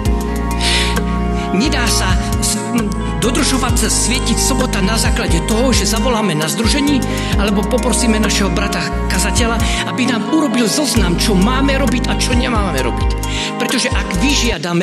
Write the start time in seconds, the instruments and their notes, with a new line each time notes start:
Already playing: clean electric guitar G#3 C4 A#4, analog synth pad A#5
0.04 analog synth bass A#1, clean electric guitar A#2 F4, synth keys F3 G#3 A#3 C#4 G#4, analog synth pad G#4 F5 C#6, kick, closed hi-hat
0.21 closed hi-hat
0.28 clean electric guitar C#4
0.36 closed hi-hat
0.51 clean electric guitar F4, closed hi-hat
0.74 clean electric guitar C#4
0.95 synth keys F3 G#3 A#3 C#4 G#4, clean electric guitar G#3, cross-stick, closed hi-hat
1.19 clean electric guitar F4
1.42 analog synth bass A#1, clean electric guitar G#3
1.65 analog synth bass A#1, clean electric guitar C#4
1.87 clean electric guitar A#2 F4, closed hi-hat
2.10 clean electric guitar C#4, kick
2.32 clean electric guitar F4, kick, closed hi-hat
2.56 clean electric guitar C#4
2.77 analog synth bass A1, synth keys E3 A3 B3 C#4 G#4, analog synth pad A3 G#5 B5, clean electric guitar A3, cross-stick, closed hi-hat
3.01 clean electric guitar B4
3.23 analog synth bass F#1, clean electric guitar C#4, closed hi-hat
3.39 closed hi-hat
3.47 clean electric guitar G#4
3.54 closed hi-hat
3.67 analog synth bass G#1, synth keys D#3 G#3 A#3 C4 G4, analog synth pad G#3 G5 A#5 C6, clean electric guitar G#3 A#4, kick, closed hi-hat
3.84 closed hi-hat
3.92 clean electric guitar G4
3.99 closed hi-hat
4.14 clean electric guitar A#4, closed hi-hat
4.38 clean electric guitar G4
4.59 synth keys D#3 G#3 A#3 C4 G4, clean electric guitar C4, cross-stick, closed hi-hat
4.83 clean electric guitar A#4
5.05 analog synth bass G#1, clean electric guitar C4, kick
5.28 analog synth bass G#1, clean electric guitar G4, kick
5.51 clean electric guitar G#3 A#4, closed hi-hat
5.73 clean electric guitar G4, kick
5.96 clean electric guitar A#4, closed hi-hat
6.19 clean electric guitar G4
6.42 clean electric guitar C4, synth keys F4 G#4, cross-stick, closed hi-hat
6.64 clean electric guitar A#4, kick
6.87 analog synth bass G#1, clean electric guitar C4, synth keys G4 A#4, closed hi-hat
7.02 closed hi-hat
7.10 clean electric guitar G4, synth keys C5 D#5
7.17 closed hi-hat
7.31 analog synth bass A#1, clean electric guitar A#2 F4, synth keys F3 G#3 A#3 C#4 G#4, analog synth pad F5 A#5 C#6, kick, closed hi-hat
7.48 closed hi-hat
7.55 clean electric guitar C#4
7.63 closed hi-hat
7.78 clean electric guitar F4, closed hi-hat
8.01 clean electric guitar C#4
8.22 synth keys F3 G#3 A#3 C#4 G#4, clean electric guitar G#3, cross-stick, closed hi-hat
8.46 clean electric guitar F4
8.69 analog synth bass A#1, clean electric guitar G#3
8.92 analog synth bass A#1, clean electric guitar C#4
9.14 clean electric guitar A#2 F4, closed hi-hat
9.37 clean electric guitar C#4, kick
9.60 clean electric guitar F4, synth keys G#5, kick, closed hi-hat
9.83 clean electric guitar C#4
10.04 synth keys E3 A3 B3 C#4 G#4 F#5, analog synth pad A3 G#5 B5, clean electric guitar A3
10.28 clean electric guitar B4
10.51 clean electric guitar C#4, synth keys E5
10.74 clean electric guitar G#4
10.95 analog synth bass G#1, synth keys D#3 G#3 A#3 C4 G4, clean electric guitar G#3 A#4, analog synth pad G#3 G5 A#5 C6, kick, closed hi-hat
11.19 clean electric guitar G4
11.42 clean electric guitar A#4, closed hi-hat
11.65 clean electric guitar G4
11.86 synth keys D#3 G#3 A#3 C4 D#4, clean electric guitar C4, cross-stick, closed hi-hat
12.10 clean electric guitar A#4
12.33 analog synth bass G#1, clean electric guitar C4, kick
12.55 analog synth bass G#1, clean electric guitar G4, kick
12.78 clean electric guitar G#3 A#4, closed hi-hat
13.01 clean electric guitar G4, kick
13.23 clean electric guitar A#4, closed hi-hat
13.47 clean electric guitar G4
13.69 clean electric guitar C4, cross-stick, closed hi-hat
13.91 clean electric guitar A#4, kick
14.14 analog synth bass G#1, clean electric guitar C4, closed hi-hat
14.29 closed hi-hat
14.37 clean electric guitar G4
14.45 closed hi-hat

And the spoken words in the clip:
Nedá sa dodržovať, svietiť sobota na základe toho, že zavoláme na združení alebo poprosíme našeho brata kazateľa, aby nám urobil zoznam, čo máme robiť a čo nemáme robiť. Pretože ak vyžiadame,